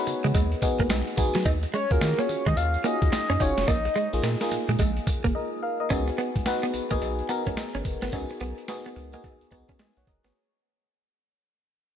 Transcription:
Already playing: B3 D#4 F#4 G#4 A#4 B4 C#5
0.07 C#3, muted clean electric guitar stroke, closed hi-hat, tambourine
0.24 C#3 G#3, closed hi-hat
0.34 D#2 G#3, kick, closed hi-hat, tambourine, cowbell
0.52 closed hi-hat
0.62 B3 D#4 F#4 G#4, muted clean electric guitar stroke, kick, closed hi-hat, tambourine
0.79 C#2 A#3, kick, closed hi-hat
0.90 B1 G#3, snare, closed hi-hat, tambourine, cowbell
1.07 closed hi-hat
1.17 A#1 B3 D#4 F#4 G#4, muted clean electric guitar stroke, kick, closed hi-hat, tambourine
1.35 F#3, snare, closed hi-hat
1.45 D#2 D#4, kick, closed hi-hat, tambourine, cowbell
1.63 muted clean electric guitar stroke, closed hi-hat
1.74 G#3 C#5, closed hi-hat
1.90 D#2 C#4 F4 F#4 G#4 A#4, kick, closed hi-hat
2.01 D#3, snare, closed hi-hat, tambourine, cowbell
2.18 A#3 C#4 F4 F#4 G#4 C#5, closed hi-hat
2.29 D#3, muted clean electric guitar stroke, closed hi-hat, tambourine
2.46 D#3 G#3 D#5, kick, closed hi-hat
2.57 D#2 F5, closed hi-hat, tambourine, cowbell
2.74 closed hi-hat
2.84 A#3 C#4 F4 F#4 G#4 D#5, closed hi-hat, tambourine
3.02 D#2, kick, closed hi-hat
3.12 muted clean electric guitar stroke, snare, closed hi-hat, tambourine, cowbell
3.30 F#2 C#4, closed hi-hat
3.40 F#1 C#4 D#4 F4 F#4 G#4 C#5, kick, closed hi-hat, tambourine
3.57 F1, snare, closed hi-hat
3.67 A#1 A#3 D#5, kick, closed hi-hat, tambourine, cowbell
3.85 muted clean electric guitar stroke, closed hi-hat
3.96 G#3, closed hi-hat
4.13 A#1 A#3 D#4 F4 G#4, closed hi-hat
4.23 A#2 A#3, snare, closed hi-hat, tambourine, cowbell
4.41 A#3 D#4 F4 G#4, snare, closed hi-hat
4.51 A#2, muted clean electric guitar stroke, closed hi-hat, tambourine
4.69 A#2 G#3, closed hi-hat
4.79 A#1 G#3, kick, closed hi-hat, tambourine, cowbell
4.97 closed hi-hat
5.07 muted clean electric guitar stroke, kick, closed hi-hat, tambourine
5.24 G#1 A#3, kick, closed hi-hat
5.35 A#4 D#5
5.63 A#4 F5
5.80 A#4 D#5
5.90 C#2 B3 C#4 D#4 F#4 G#4, kick, closed hi-hat, tambourine, cowbell
6.08 muted clean electric guitar stroke, closed hi-hat
6.18 B3, closed hi-hat
6.36 C#2, kick, closed hi-hat
6.46 B3 D#4 F#4 B4, snare, closed hi-hat, tambourine, cowbell
6.63 B3, closed hi-hat
6.74 A#1, muted clean electric guitar stroke, closed hi-hat, tambourine
6.91 A#1 A#3 B3 D#4 F#4 G#4, kick, closed hi-hat
7.01 B1, muted clean electric guitar stroke, closed hi-hat, tambourine, cowbell
7.19 closed hi-hat
7.29 B3 D#4 F#4 A#4, closed hi-hat, tambourine
7.47 C#2 C#4, kick, closed hi-hat
7.57 snare, closed hi-hat, tambourine, cowbell
7.74 G#1 C#4, closed hi-hat
7.85 F#1, muted clean electric guitar stroke, kick, closed hi-hat, tambourine
8.02 G#1 B3, snare, closed hi-hat
8.12 C#2 B3 C#4 D#4 F#4 G#4, kick, closed hi-hat, cowbell
8.30 muted clean electric guitar stroke, closed hi-hat
8.41 B1 B3, closed hi-hat
8.58 closed hi-hat
8.68 B3 D#4 F#4 G#4, snare, closed hi-hat, cowbell
8.86 B3, closed hi-hat
8.96 C#2, muted clean electric guitar stroke, closed hi-hat
9.13 A#3 B3 D#4 F#4 G#4, closed hi-hat
9.24 muted clean electric guitar stroke, kick, closed hi-hat, cowbell
9.41 C#2, closed hi-hat
9.51 C#2 B3 D#4 F#4 G#4, kick, closed hi-hat
9.69 C#4, kick, closed hi-hat
9.79 G#3 D#5 G#5, snare, closed hi-hat, cowbell
9.97 B1 C#5 F#5, closed hi-hat
10.07 F#1 A#4 D#5, muted clean electric guitar stroke, kick, closed hi-hat
10.24 G#1 B3 G#4 C#5, snare, closed hi-hat

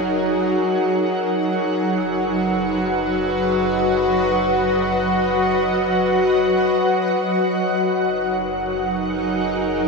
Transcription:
Already playing: F#1 F#3 D#4 F#4 G#4 A#4 F#5
1.17 F#1
1.50 F#4
1.68 B4
2.12 D#5
7.32 F#1
7.56 D#4
7.93 A#4
8.03 G#4

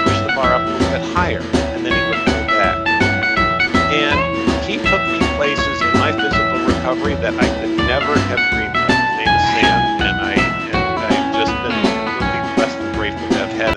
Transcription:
Already playing: E5
0.05 G2 A2 E3 A3 C#4 E4, kick, snare, hi-hat pedal
0.28 A3 C#4 E4 F#5, muted upright bass stroke, snare
0.36 snare
0.43 A1 A2 E3 A3 C#4 E4 E5, kick, snare
0.64 A3 C#4 E4, muted upright bass stroke, snare
0.73 snare
0.79 E2 A2 E3 A3 C#4 E4, kick, snare, hi-hat pedal
1.02 A3 C#4 E4, muted upright bass stroke, snare
1.10 snare
1.16 E2 E3 A3 C#4 E4, kick, snare
1.39 A3 C#4 E4, muted upright bass stroke, snare
1.53 D2 A2 E3 A3 C#4 E4, kick, snare, hi-hat pedal
1.75 A3 C#4 E4, muted upright bass stroke, snare
1.89 A1 A2 E3 A3 C#4 E4 C#5, kick, snare
2.12 A3 C#4 E4 E5, muted upright bass stroke, snare
2.26 D2 A2 E3 A3 C#4 E4 F#5, kick, snare, hi-hat pedal
2.48 A3 C#4 E4 E5, muted upright bass stroke, snare
2.63 E2 E3 A3 C#4 E4, kick, snare
2.85 F#2 A3 C#4 E4 A5, snare
3.00 G2 A2 E3 A3 C#4 E4 F#5, kick, snare, hi-hat pedal
3.23 A3 C#4 E4 F#5, muted upright bass stroke, snare
3.37 A1 A2 E3 A3 C#4 E4 E5, kick, snare
3.59 A3 C#4 E4 F#5, muted upright bass stroke, snare
3.66 snare
3.74 E2 A2 E3 A3 C#4 E4 E5, kick, snare, hi-hat pedal
3.96 A3 C#4 E4, muted upright bass stroke, snare
4.03 snare
4.10 E2 E3 A3 C#4 E4 C#5, kick, snare
4.32 A3 C#4 E4, muted upright bass stroke, snare
4.40 snare
4.47 D2 A2 E3 A3 C#4 E4, kick, snare, hi-hat pedal
4.69 A3 C#4 E4, muted upright bass stroke, snare
4.77 snare
4.84 A1 A2 E3 A3 C#4 E4 E5, kick, snare
5.06 A3 C#4 E4, muted upright bass stroke, snare
5.20 D2 A2 E3 A3 C#4 E4 C#5, kick, snare, hi-hat pedal
5.43 A3 C#4 E4 C#5, muted upright bass stroke, snare
5.57 E2 E3 A3 C#4 E4 C#5, kick, snare
5.79 F#2 A3 C#4 E4 E5, snare
5.94 G2 A2 E3 A3 C#4 E4, kick, snare, hi-hat pedal
6.16 A3 C#4 E4 F#5, muted upright bass stroke, snare
6.31 A1 A2 E3 A3 C#4 E4 E5, kick, snare
6.53 A3 C#4 E4, muted upright bass stroke, snare
6.60 snare
6.68 E2 A2 E3 A3 C#4 E4, kick, snare, hi-hat pedal
6.90 A3 C#4 E4, muted upright bass stroke, snare
6.97 snare
7.04 E2 E3 A3 C#4 E4, kick, snare
7.27 A3 C#4 E4, muted upright bass stroke, snare
7.41 C#2 A2 E3 A3 C#4 E4, kick, snare, hi-hat pedal
7.64 A3 C#4 E4, muted upright bass stroke, snare
7.71 snare
7.77 D2 D3 A3 D4 F#4 D5, kick, snare
8.00 A3 D4 F#4 E5, muted upright bass stroke, snare
8.08 snare
8.15 G2 D3 A3 D4 F#4, kick, snare, hi-hat pedal
8.37 A3 D4 F#4 F#5, muted upright bass stroke, snare
8.51 A2 D3 A3 D4 F#4, kick, snare
8.74 B2 A3 D4 F#4 E5, snare
8.89 B2 D3 A3 D4 F#4 A5, kick, snare, hi-hat pedal
9.11 A3 D4 F#4, muted upright bass stroke, snare
9.25 E1 E2 B2 E3 G#3 D4 E4 G#5, kick, snare
9.48 E3 G#3 D4 E4, muted upright bass stroke, snare
9.62 B1 E2 B2 E3 G#3 D4 E4 G#5, kick, snare, hi-hat pedal
9.85 E3 G#3 D4 E4, muted upright bass stroke, snare
9.98 B1 E3 G#3 D4 E4 F#5, kick, snare
10.21 E3 G#3 D4 E4, muted upright bass stroke, snare
10.35 A1 E2 B2 E3 G#3 D4 E4 E5, kick, snare, hi-hat pedal
10.58 E3 G#3 D4 E4, muted upright bass stroke, snare
10.73 A1 A2 E3 A3 C#4 E4 F#4, kick, snare
10.95 A3 C#4 E4, muted upright bass stroke, snare
11.09 E2 A2 E3 A3 C#4 E4, snare, hi-hat pedal
11.31 F#2 A3 C#4 E4, snare
11.47 C#2 E3 A3 B3 C#4 E4, kick, snare
11.69 F#1 A3 C#4 E4, snare
11.83 C#2 A2 E3 A3 C#4 E4, snare, hi-hat pedal
12.06 F#1 A3 B3 C#4 E4, snare
12.20 A1 A2 E3 A3 C#4 E4, kick, snare
12.42 A3 C#4 E4, muted upright bass stroke, snare
12.56 E2 A2 E3 A3 C#4 E4, snare, hi-hat pedal
12.79 F#2 A3 C#4 E4, snare
12.93 C#2 E3 A3 C#4 E4, kick, snare
13.16 F#1 A3 C#4 E4, snare
13.30 C#2 A2 E3 A3 C#4 E4, snare, hi-hat pedal
13.53 C#2 A3 C#4 E4, snare
13.67 D2 D3 A3 D4 E4 F#4, kick, snare

